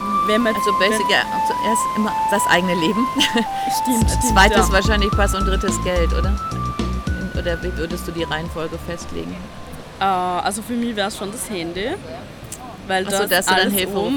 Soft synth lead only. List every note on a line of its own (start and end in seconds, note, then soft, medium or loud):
0.00 0.12 D6 loud
0.13 0.39 D6 loud
0.41 0.92 C6 loud
0.96 1.09 B5 loud
1.24 1.53 A5 medium
1.52 1.81 B5 loud
1.79 2.07 C6 loud
2.07 2.36 A5 loud
2.35 2.62 B5 loud
2.63 2.89 B5 loud
2.90 3.20 C6 loud
3.18 3.48 A5 loud
3.46 3.75 G5 medium
3.74 4.01 A5 medium
4.02 4.53 A5 loud
4.57 4.86 C6 loud
4.85 5.14 D6 loud
5.13 5.40 E6 loud
5.40 5.66 E6 loud
5.68 5.97 C6 loud
5.96 6.25 D6 loud
6.24 6.53 E6 loud
6.51 7.09 D6 loud
7.07 7.34 F#6 loud
7.35 7.86 F#6 loud
7.90 8.20 D6 loud
8.18 8.47 B5 loud
8.46 8.75 C6 loud
8.74 9.31 D6 loud
9.29 9.86 C6 loud
9.85 10.14 B5 loud
10.13 10.42 D6 loud
10.40 10.68 B5 loud
10.68 10.97 C6 loud
10.96 11.25 B5 loud
11.24 11.51 C6 loud
11.52 11.81 D6 loud
11.79 12.63 E6 loud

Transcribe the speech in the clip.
wenn man also basic, ja, zuerst immer das eigene Leben. Stimmt. stimmt Zweites ja. wahrscheinlich Pass und drittes Geld, oder? Oder wie würdest du die Reihenfolge festlegen? Uh, also für mich wäre es schon das Handy. Weil Achso, dass du dann Hilfe um.